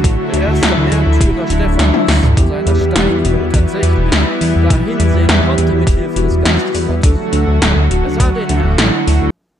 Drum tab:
HH |x-x-x-x-x-x-x-o-|x-x-x-x-x-x-x-o-|x-x-x-x-x-x-x-o-|x-x-x-x-x-x-x-o-|
SD |----o-------o-o-|----o-------o---|----o-------o---|----o-------o---|
T1 |-------------o--|----------------|----------------|----------------|
T2 |---------------o|----------------|----------------|----------------|
BD |o-------o-------|o-------o-------|o-------o-------|o-------o-------|